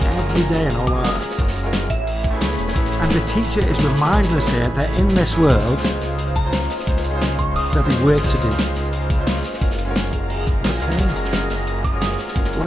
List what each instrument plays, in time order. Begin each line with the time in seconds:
Already playing: grand piano F#4 A#4, analog synth pad G#4 F5 A#5
0.00 detuned saw bass F#1, grand piano G#3 C#4 F4 F#4 A#4, kick, closed hi-hat
0.10 snare
0.19 closed hi-hat, cabasa
0.25 grand piano G#3 C#4 F4, snare
0.29 grand piano F#4 A#4
0.35 snare, closed hi-hat
0.53 detuned saw bass F#1, snare, closed hi-hat, cabasa
0.70 closed hi-hat
0.79 closed hi-hat, cabasa
0.87 synth bell D#6, kick, closed hi-hat, cabasa
0.95 grand piano G#3 C#4 F4 F#4 A#4
1.04 snare, closed hi-hat
1.14 snare
1.21 snare, closed hi-hat, open hi-hat, cabasa
1.30 snare
1.37 detuned saw bass F#1, grand piano G#3 C#4 F4 F#4 A#4, kick, closed hi-hat
1.48 snare
1.56 closed hi-hat, cabasa
1.63 grand piano G#3 C#4 F4 F#4 A#4
1.73 snare, closed hi-hat
1.90 detuned saw bass A1, analog synth pad A3 C#5 G#5 B5, synth bell E5, kick, closed hi-hat, cabasa
2.07 closed hi-hat, open hi-hat
2.16 cabasa
2.24 kick, closed hi-hat, cabasa
2.30 grand piano A3 C#4 E4
2.35 grand piano G#4 B4
2.41 detuned saw bass C#2, snare, closed hi-hat
2.50 snare
2.59 detuned saw bass E1, closed hi-hat, open hi-hat, cabasa
2.68 snare
2.74 detuned saw bass A1, grand piano A3 C#4 E4 G#4 B4, kick, closed hi-hat
2.85 snare
2.92 closed hi-hat, cabasa
2.99 grand piano A3 C#4 E4, snare
3.04 grand piano G#4 B4
3.10 snare, closed hi-hat
3.27 detuned saw bass A1, snare, closed hi-hat, cabasa
3.44 closed hi-hat
3.53 closed hi-hat, cabasa
3.62 kick, closed hi-hat, cabasa
3.69 grand piano A3 C#4 E4 G#4 B4
3.79 snare, closed hi-hat
3.88 snare
3.96 snare, closed hi-hat, open hi-hat, cabasa
4.04 snare
4.12 detuned saw bass A1, grand piano A3 C#4 E4 G#4 B4, kick, closed hi-hat
4.22 snare
4.30 closed hi-hat, cabasa
4.36 grand piano A3 C#4 E4, cabasa
4.41 grand piano G#4 B4
4.47 snare, closed hi-hat
4.64 detuned saw bass A1, kick, closed hi-hat, cabasa
4.82 closed hi-hat, open hi-hat
4.91 cabasa
4.98 kick, closed hi-hat, cabasa
5.08 snare, cabasa
5.16 snare, closed hi-hat
5.25 closed hi-hat
5.32 detuned saw bass E1, grand piano A3 C#4 E4 G#4 B4, snare, open hi-hat, cabasa
5.42 closed hi-hat
5.49 detuned saw bass C#2, grand piano G#3 C#4 D#4 F4 C5, analog synth pad C5 D#5 F5, kick, closed hi-hat, crash
5.59 snare
5.67 closed hi-hat, cabasa
5.73 grand piano G#3 C#4 D#4, snare
5.78 grand piano F4 C5
5.85 snare, closed hi-hat
6.01 detuned saw bass C#2, snare, closed hi-hat, cabasa
6.19 closed hi-hat
6.27 closed hi-hat, cabasa
6.36 synth bell A#5, kick, closed hi-hat, cabasa
6.43 grand piano G#3 C#4 D#4 F4 C5
6.53 snare, closed hi-hat
6.61 snare
6.70 snare, closed hi-hat, open hi-hat, cabasa
6.79 snare
6.86 detuned saw bass C#2, grand piano G#3 C#4 D#4 F4 C5, kick, closed hi-hat
6.96 snare
7.04 closed hi-hat, cabasa
7.10 grand piano G#3 C#4 D#4
7.15 grand piano F4 C5
7.22 snare, closed hi-hat
7.39 detuned saw bass C#2, synth bell C#6, kick, closed hi-hat, cabasa
7.56 synth bell D#6, closed hi-hat, open hi-hat
7.65 cabasa
7.73 kick, closed hi-hat, cabasa
7.79 grand piano G#3 C#4 D#4
7.84 grand piano F4 C5
7.90 detuned saw bass F2, snare, closed hi-hat
7.98 snare
8.07 detuned saw bass G#1, closed hi-hat, open hi-hat, cabasa
8.17 snare
8.23 detuned saw bass C#2, grand piano G#3 C#4 D#4 F4 C5, kick, closed hi-hat
8.33 snare
8.42 closed hi-hat, cabasa
8.48 grand piano G#3 C#4 D#4, snare
8.52 grand piano F4 C5
8.59 snare, closed hi-hat
8.76 detuned saw bass C#2, snare, closed hi-hat, cabasa
8.93 closed hi-hat
9.02 closed hi-hat, cabasa
9.10 kick, closed hi-hat, cabasa
9.18 grand piano G#3 C#4 D#4 F4 C5
9.27 snare, closed hi-hat
9.36 snare
9.44 snare, closed hi-hat, open hi-hat, cabasa
9.53 snare
9.60 detuned saw bass F#1, grand piano G#3 C#4 F4 F#4 A#4, analog synth pad G#4 A#5, kick, closed hi-hat
9.70 snare
9.79 closed hi-hat, cabasa
9.85 grand piano G#3 C#4 F4
9.89 grand piano F#4 A#4
9.95 snare, closed hi-hat
10.13 detuned saw bass F#1, kick, closed hi-hat, cabasa
10.30 closed hi-hat, open hi-hat
10.39 cabasa
10.47 kick, closed hi-hat, cabasa
10.64 detuned saw bass A#1, snare, closed hi-hat
10.72 snare
10.80 detuned saw bass C#2, grand piano G#3 C#4 F4 F#4 A#4, closed hi-hat, open hi-hat, cabasa
10.90 snare
10.97 detuned saw bass F#1, grand piano G#3 C#4 F4 F#4 A#4, kick, closed hi-hat
11.08 snare
11.16 closed hi-hat, cabasa
11.22 grand piano G#3 C#4 F4, snare
11.27 grand piano F#4 A#4
11.33 snare, closed hi-hat
11.50 detuned saw bass F#1, snare, closed hi-hat, cabasa
11.67 closed hi-hat
11.76 closed hi-hat, cabasa
11.84 synth bell D#6, kick, closed hi-hat, cabasa
11.92 grand piano G#3 C#4 F4 F#4 A#4
12.01 snare, closed hi-hat
12.11 snare
12.19 snare, closed hi-hat, open hi-hat, cabasa
12.28 snare
12.35 detuned saw bass F#1, grand piano G#3 C#4 F4 F#4 A#4, kick, closed hi-hat
12.44 snare
12.53 closed hi-hat, cabasa
12.61 grand piano G#3